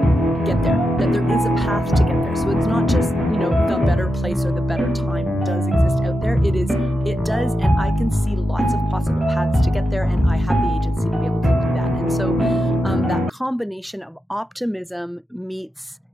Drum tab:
RD |x-x-x-x-x-x-|x-x-x-x-x-x-|------------|------------|
HH |------------|------------|x-x-x-x-x-x-|x-x-x-x-x-x-|
SD |------o-----|------o----o|------o-----|------o-----|
BD |o-----------|o-----o---o-|o-----------|o---o-------|

RD |------------|------------|------------|
HH |x-x-x-x-x-x-|x-x-x-x-x-x-|x-x-x-x-x-x-|
SD |------o-----|------o-----|------o-----|
BD |o-----------|o---o-------|o-----------|